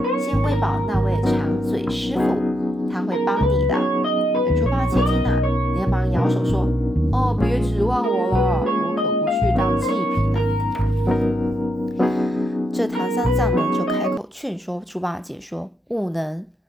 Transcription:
Already playing: reed electric piano F#3 B3 C#4 D#4 A#4
0.04 clean electric guitar C#5
0.33 fingered electric bass G#1
0.44 clean electric guitar A4
0.51 clean electric guitar A#4
0.94 fingered electric bass G#1
1.23 reed electric piano F#3 B3 C#4 D#4 A#4
1.87 fingered electric bass A#1
2.16 fingered electric bass C#2, reed electric piano F#3 B3 C#4 D#4
2.20 reed electric piano G#4
3.12 clean electric guitar A#4
3.36 clean electric guitar A#4
3.41 fingered electric bass C#2, clean electric guitar B4
3.69 reed electric piano F#3 B3 C#4 D#4 G#4
3.74 clean electric guitar C#5
4.04 clean electric guitar D#5
4.35 clean electric guitar B4
4.50 fingered electric bass D#2
4.64 fingered electric bass A#1, clean electric guitar C#5
4.92 fingered electric bass B1, reed electric piano F#3 B3 C#4 D#4 G#4
4.97 clean electric guitar D#5
5.03 reed electric piano A#4
5.26 fingered electric bass B1
5.43 clean electric guitar C#5
5.87 fingered electric bass B1
6.15 fingered electric bass B2, reed electric piano F#3 B3 C#4 D4 A#4
6.25 reed electric piano D#4
6.49 fingered electric bass B1
6.96 fingered electric bass D#2
7.10 fingered electric bass G#1
7.38 fingered electric bass A#1, reed electric piano G#3 A#3 C#4 F4 G#4
8.04 clean electric guitar A#4
8.32 fingered electric bass B1, clean electric guitar B4
8.61 reed electric piano G#3 A#3 C#4 F4
8.65 reed electric piano G#4, clean electric guitar C#5
8.97 clean electric guitar D#5
9.27 clean electric guitar F5
9.42 fingered electric bass A#1
9.54 fingered electric bass G#1, reed electric piano F#3 B3 C#4 D#4
9.58 reed electric piano A#4, clean electric guitar C#5
9.82 clean electric guitar C5
9.89 clean electric guitar C#5
10.17 fingered electric bass G#1
10.36 clean electric guitar A#4
10.79 fingered electric bass G#1
11.07 reed electric piano F#3 B3 C#4 D#4 A#4
12.00 fingered electric bass C#2, reed electric piano F#3 B3 C#4 D#4 G#4
12.95 clean electric guitar A#4
13.25 fingered electric bass B1, clean electric guitar B4
13.53 reed electric piano F#3 B3 C#4 D#4
13.57 reed electric piano G#4, clean electric guitar C#5
13.88 clean electric guitar D#5
14.04 clean electric guitar C#5

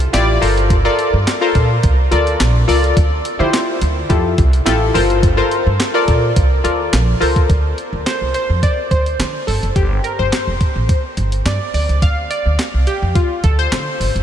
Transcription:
0.00 closed hi-hat
0.13 upright bass A1, analog polysynth E4 F4 G4 D5, snare, clap, closed hi-hat
0.41 upright bass G1, analog polysynth F4 A4 A#4 C5, open hi-hat
0.57 closed hi-hat
0.70 kick, closed hi-hat
0.85 analog polysynth F4 A4 A#4 D5
0.99 closed hi-hat
1.14 upright bass G2
1.27 snare, clap, closed hi-hat
1.41 analog polysynth F4 A4 A#4 C5
1.55 upright bass A#2, kick, closed hi-hat
1.83 upright bass C2, kick, closed hi-hat
2.11 upright bass D2, analog polysynth F4 A4 A#4 D5, closed hi-hat
2.27 closed hi-hat
2.40 upright bass A#1, snare, clap, closed hi-hat
2.68 upright bass C#2, analog polysynth F4 A4 A#4 D5, open hi-hat
2.84 closed hi-hat
2.97 upright bass D2, kick, closed hi-hat
3.25 closed hi-hat
3.39 upright bass D3, analog polysynth E4 F4 G4 C5
3.53 snare, clap, closed hi-hat
3.81 upright bass D2, closed hi-hat
4.09 upright bass F2, analog polysynth E4 F4 G4 A4, kick, closed hi-hat
4.38 upright bass C2, kick, closed hi-hat
4.53 closed hi-hat
4.66 upright bass A1, analog polysynth E4 F4 G4 A4, snare, clap, closed hi-hat
4.94 upright bass G1, analog polysynth F4 A4 A#4 C5, open hi-hat
5.10 closed hi-hat
5.23 kick, closed hi-hat
5.37 analog polysynth F4 A4 A#4 C5
5.51 closed hi-hat
5.67 upright bass G2
5.80 snare, clap, closed hi-hat
5.94 analog polysynth F4 A4 A#4 D5
6.08 upright bass A#2, kick, closed hi-hat
6.36 upright bass C2, kick, closed hi-hat
6.64 upright bass D2, analog polysynth F4 A4 A#4 D5, closed hi-hat
6.93 upright bass A#1, snare, clap, closed hi-hat
7.20 upright bass C#2, analog polysynth F4 A4 A#4 C5, open hi-hat
7.36 kick, closed hi-hat
7.50 upright bass D2, kick, closed hi-hat
7.78 closed hi-hat
7.93 upright bass D2
8.06 analog polysynth C5, snare, clap, closed hi-hat
8.21 upright bass C2
8.34 analog polysynth C5, closed hi-hat
8.50 upright bass F2
8.63 analog polysynth D5, kick, closed hi-hat
8.91 upright bass D2, analog polysynth C5, kick, closed hi-hat
9.06 closed hi-hat
9.19 upright bass D3, snare, clap, closed hi-hat
9.47 upright bass G1, analog polysynth A4, open hi-hat
9.63 upright bass F#1, closed hi-hat
9.76 upright bass G1, analog polysynth G4, kick, closed hi-hat
10.04 analog polysynth A#4, closed hi-hat
10.19 upright bass G1, analog polysynth C5
10.32 snare, clap, closed hi-hat
10.47 upright bass F1
10.61 kick, closed hi-hat
10.76 upright bass A1
10.89 kick, closed hi-hat
11.17 upright bass G1, closed hi-hat
11.32 closed hi-hat
11.46 upright bass G2, analog polysynth D5, snare, clap, closed hi-hat
11.74 upright bass D2, analog polysynth D5, open hi-hat
11.89 upright bass C#2, closed hi-hat
12.02 upright bass D2, analog polysynth F5, kick, closed hi-hat
12.30 analog polysynth D5, closed hi-hat
12.46 upright bass D2
12.59 snare, clap, closed hi-hat
12.74 upright bass C2
12.87 analog polysynth G4, closed hi-hat
13.02 upright bass F2
13.15 analog polysynth F4, kick, closed hi-hat
13.44 upright bass D2, analog polysynth A4, kick, closed hi-hat
13.59 analog polysynth C5, closed hi-hat
13.72 upright bass D3, snare, clap, closed hi-hat
14.00 upright bass G1, open hi-hat
14.15 upright bass F#1, closed hi-hat

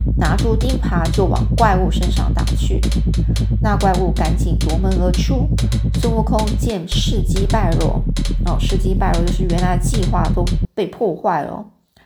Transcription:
Already playing: wobble bass A1
0.25 closed hi-hat
0.39 closed hi-hat
0.61 closed hi-hat
0.69 closed hi-hat
1.05 closed hi-hat
1.14 closed hi-hat
1.36 closed hi-hat
1.58 closed hi-hat
2.03 closed hi-hat
2.16 closed hi-hat
2.39 closed hi-hat
2.47 closed hi-hat
2.83 closed hi-hat
2.92 closed hi-hat
3.14 closed hi-hat
3.36 closed hi-hat
3.81 closed hi-hat
3.94 closed hi-hat
4.16 closed hi-hat
4.25 closed hi-hat
4.61 closed hi-hat
4.69 closed hi-hat
4.91 closed hi-hat
5.14 closed hi-hat
5.58 closed hi-hat
5.72 closed hi-hat
5.94 closed hi-hat
6.03 closed hi-hat
6.39 closed hi-hat
6.47 closed hi-hat
6.70 closed hi-hat
6.92 wobble bass E1, closed hi-hat
7.36 closed hi-hat
7.50 closed hi-hat
7.72 closed hi-hat
7.81 closed hi-hat
8.17 closed hi-hat
8.25 closed hi-hat
8.47 closed hi-hat
8.69 closed hi-hat
9.14 closed hi-hat
9.27 closed hi-hat
9.50 closed hi-hat
9.58 closed hi-hat
9.94 closed hi-hat
10.03 closed hi-hat
10.25 closed hi-hat
10.47 closed hi-hat

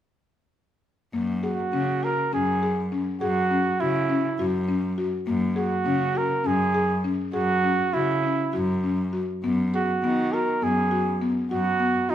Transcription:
1.13 cello F#2, marimba A#3
1.43 flugelhorn F#4, marimba G#4
1.73 cello C#3, marimba C#4
2.03 marimba F#4, flugelhorn A#4
2.33 cello F#2, marimba C#4, flugelhorn G#4
2.63 marimba G#4
2.92 marimba C#4
3.21 cello F#2, flugelhorn F#4, marimba G#4
3.51 marimba C#4
3.80 cello C#3, flugelhorn E4, marimba F#4
4.09 marimba C#4
4.39 cello F#2, marimba F#4
4.68 marimba C#4
4.98 marimba F#4
5.27 cello F#2, marimba A#3
5.56 flugelhorn F#4, marimba G#4
5.85 cello C#3, marimba C#4
6.15 marimba F#4, flugelhorn A#4
6.44 cello F#2, marimba C#4, flugelhorn G#4
6.74 marimba G#4
7.04 marimba C#4
7.33 cello F#2, flugelhorn F#4, marimba G#4
7.64 marimba C#4
7.93 cello C#3, flugelhorn E4, marimba F#4
8.23 marimba C#4
8.53 cello F#2, marimba F#4
8.84 marimba C#4
9.13 marimba F#4
9.44 cello F#2, marimba B3
9.74 flugelhorn F#4, marimba G#4
10.03 cello D#3, marimba B3
10.33 marimba F#4, flugelhorn A#4
10.62 cello F#2, marimba B3, flugelhorn G#4
10.91 marimba F#4
11.22 marimba B3
11.51 cello F#2, marimba F#4, flugelhorn F#4
11.80 marimba B3
12.09 cello D#3, flugelhorn D#4, marimba F#4

